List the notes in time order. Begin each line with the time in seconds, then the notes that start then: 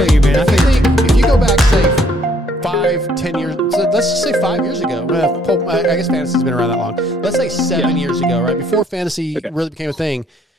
Already playing: D#3 A#3 F4
0.08 kick, closed hi-hat, muted conga, low conga
0.23 G4, closed hi-hat, high conga
0.34 C5
0.48 D#2, cross-stick, closed hi-hat, muted conga, djembe slap, high conga
0.59 C4, kick, clap, closed hi-hat, high conga
0.73 closed hi-hat, muted conga
0.84 C4, mid tom, djembe slap, djembe tone
0.98 cross-stick, closed hi-hat, muted conga
1.09 D#1 F4, kick, closed hi-hat, low conga
1.23 F5, cross-stick, clap, muted conga, high conga
1.33 high tom, djembe bass
1.48 A#4, closed hi-hat, djembe tone
1.58 D#1, kick, clap, closed hi-hat, mid tom, muted conga
1.73 G4, cross-stick, closed hi-hat, mid tom, djembe tone, low conga
1.84 C5, muted conga, djembe tone
1.98 closed hi-hat, mid tom, djembe slap, high conga
2.09 F3 C4 F4
2.23 F5
2.48 A#4
2.73 G#4
2.84 C5
3.09 C4
3.34 C4 C5
3.59 F4
3.73 D#5 F5
3.84 D#5
3.98 A#4
4.23 G#4
4.34 A#4 C5
4.59 C4
4.84 C4
5.09 F4 A#4
5.23 C5 F5
5.35 C5
5.48 A#4
5.73 G#4
5.84 C5
6.09 C4
6.34 C4
6.59 F4
6.73 F5
6.98 A#4
7.23 G#4
7.34 C5
7.59 C4
7.84 C4
8.09 F4
8.23 F5
8.48 A#4
8.73 G#4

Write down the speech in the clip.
feel you, man. I If feel you think pain. if you go back, say five, ten years, so let's just say five years ago. well, I guess fantasy's been around that long. Let's say seven Yeah. years ago, right before fantasy really became a thing.